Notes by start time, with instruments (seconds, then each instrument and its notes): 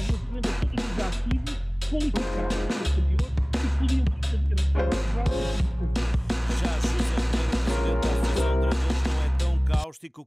0.09 sub bass F1, kick, closed hi-hat
0.43 snare, closed hi-hat
0.62 kick
0.78 snare, closed hi-hat
0.98 snare
1.12 closed hi-hat
1.31 kick
1.46 closed hi-hat
1.81 closed hi-hat
2.00 closed hi-hat
2.14 upright piano G#3 D#4 F4, snare, closed hi-hat
2.18 upright piano C5
2.50 snare, closed hi-hat
2.70 snare
2.85 sub bass C#2, closed hi-hat
3.19 kick, closed hi-hat
3.37 kick
3.53 snare, closed hi-hat
3.89 closed hi-hat
4.07 kick
4.23 closed hi-hat
4.58 closed hi-hat
4.75 upright piano G#3 C#4 F4
4.79 upright piano C5
4.92 sub bass G#1, snare, closed hi-hat
5.25 upright piano G#3 C#4 F4, kick, open hi-hat
5.29 upright piano C5
5.60 sub bass A#1, kick, closed hi-hat
5.96 snare, closed hi-hat
6.14 kick
6.30 snare, closed hi-hat
6.49 snare
6.65 snare, closed hi-hat
6.82 snare, closed hi-hat
6.99 snare, closed hi-hat
7.17 snare, closed hi-hat
7.33 snare, closed hi-hat
7.52 sub bass A#1, snare, closed hi-hat
7.66 upright piano G#3 C#4 F4, snare, closed hi-hat
7.70 upright piano A#4
8.03 sub bass A#1, snare, closed hi-hat
8.23 snare
8.35 sub bass C2, upright piano G3 C4 E4, closed hi-hat
8.40 upright piano A#4
8.71 snare, closed hi-hat
8.90 snare, closed hi-hat
9.05 snare, closed hi-hat
9.40 closed hi-hat
9.74 sub bass G1, kick, open hi-hat